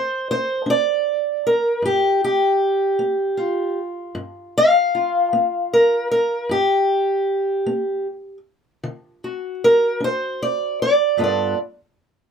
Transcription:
Already playing: D3 C5
0.31 C5
0.66 D4
0.70 D5
1.47 A#4
1.82 G2 G4
2.24 G4
2.99 B3
3.37 F4
4.15 G2
4.58 F5
4.95 F4
5.33 B3
5.73 A#4
6.11 A#4
6.49 G2 G4
7.66 B3
8.84 D3
9.24 F#4
9.64 A#4
10.00 D4 C5
10.42 D5
10.82 D5
11.17 G2 B3 F4 A4
11.24 D5

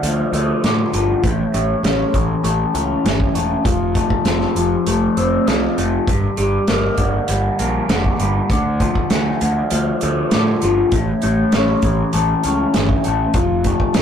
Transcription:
Already playing: D3 A3
0.03 D2 F3, closed hi-hat
0.33 D2 A3, closed hi-hat
0.64 A2 D3, snare, closed hi-hat
0.94 G1 F3, closed hi-hat
1.23 A1 A2, kick, closed hi-hat
1.54 A1 A3, closed hi-hat
1.83 A1 C#4, snare, closed hi-hat
2.14 A1 E3, kick, closed hi-hat
2.44 A1 A3, closed hi-hat
2.74 C#2 C#4, closed hi-hat
3.05 G1 E3, snare, closed hi-hat
3.20 kick
3.35 E1 A3, closed hi-hat
3.65 F1 F3, kick, closed hi-hat
3.95 A3, kick, closed hi-hat
4.10 kick
4.25 F1 C4, snare, closed hi-hat
4.41 snare
4.55 F1 F3, closed hi-hat
4.87 F1 A3, closed hi-hat
5.17 F1 C4, closed hi-hat
5.47 C2 F3, snare, closed hi-hat
5.78 F1 A3, closed hi-hat
6.08 G1 G2, kick, closed hi-hat
6.37 G1 G3, closed hi-hat
6.68 G1 A#3, snare, closed hi-hat
6.97 G1 D3, kick, closed hi-hat
7.28 G1 G3, closed hi-hat
7.59 A#1 A#3, closed hi-hat
7.89 F1 D3, snare, closed hi-hat
8.04 kick
8.20 G1 G3, closed hi-hat
8.50 D2 D3, kick, closed hi-hat
8.80 F3, kick, closed hi-hat
8.95 kick
9.10 D2 A3, snare, closed hi-hat
9.41 D2 D3, closed hi-hat
9.71 D2 F3, closed hi-hat
10.01 D2 A3, closed hi-hat
10.31 A2 D3, snare, closed hi-hat
10.62 G1 F3, closed hi-hat
10.92 A1 A2, kick, closed hi-hat
11.22 A1 A3, closed hi-hat
11.52 A1 C#4, snare, closed hi-hat
11.82 A1 E3, kick, closed hi-hat
12.13 A1 A3, closed hi-hat
12.43 C#2 C#4, closed hi-hat
12.74 G1 E3, snare, closed hi-hat
12.89 kick
13.04 A1 A3, closed hi-hat
13.34 F1 F3, kick, closed hi-hat
13.64 A3, kick, closed hi-hat
13.80 kick
13.94 F1 C4, snare, closed hi-hat

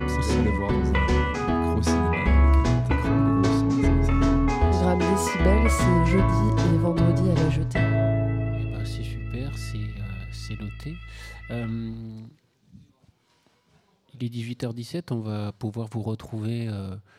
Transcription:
Already playing: D2 D3 F#3 B3 D4 F#4 A4 B4
0.29 D3 F#3 B3 F#4 A4, snare, hi-hat pedal
0.68 C#2 D3 F#3 B3 F#4 A4, brush sweep
0.95 D4 B4
1.08 D2 D3 F#3 B3 D4 F#4 A4 B4, snare, hi-hat pedal
1.34 B3 G#4, snare
1.47 E2 E3 B3 E4 G#4, brush sweep
1.86 E3 B3 E4 G#4, snare, hi-hat pedal
2.13 D4 B4
2.25 C#2 E3 B3 E4 G#4 C#5, brush sweep
2.64 B1 E3 B3 E4 G#4, snare, hi-hat pedal
2.90 D4 B4, kick
3.04 A1 C#3 E3 A3 C#4 A4, brush sweep
3.43 C#3 E3 A3 C#4 A4, snare, hi-hat pedal
3.69 snare
3.80 E1 C#3 E3 A3 C#4 G#4 A4, brush sweep
4.09 C#4 A4
4.21 C#3 E3 A3 C#4 A4, snare, hi-hat pedal
4.48 B3 G#4, snare
4.61 E2 E3 B3 E4 G#4, brush sweep
5.00 E3 B3 E4 G#4, snare, hi-hat pedal
5.26 D4 B4, snare
5.39 C#2 E3 B3 E4 G#4, brush sweep
5.65 E4 C#5
5.79 B1 E3 B3 E4 G#4 B4, snare, hi-hat pedal
6.05 E4 C#5, snare
6.17 A1 C#3 E3 A3 C#4 A4, brush sweep
6.57 C#3 E3 A3 C#4 A4, snare, hi-hat pedal
6.96 E1 C#3 E3 A3 C#4 A4, brush sweep
7.36 C#3 E3 A3 C#4 A4, snare, hi-hat pedal
7.75 A1 A2 C#3 E3 A3 C#4 A4 E5

